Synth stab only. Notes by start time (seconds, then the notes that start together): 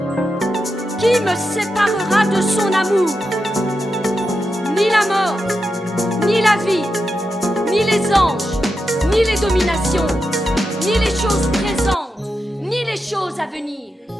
Already playing: F3 C#4 D#4 C5
0.17 F3 C#4 D#4 C5
0.41 G3 B3 F#4 A4
2.11 G3 B3 F#4 B4
2.35 G3 B3 F#4 A4
3.56 G3 B3 F#4 A4
4.04 G3 B3 F#4 A4
4.28 F#3 A#3 F4 G#4
5.98 F#3 A#3 F4 A#4
6.22 F#3 A#3 F4 G#4
7.43 F#3 A#3 F4 G#4
7.56 F#3 A#3 F4 G#4
7.91 F#3 A#3 F4 G#4
8.15 D#3 B3 C#4 A#4
9.85 D#3 B3 C#4 B4
10.09 D#3 B3 C#4 A#4
11.30 D#3 B3 C#4 A#4
11.78 D#3 B3 C#4 A#4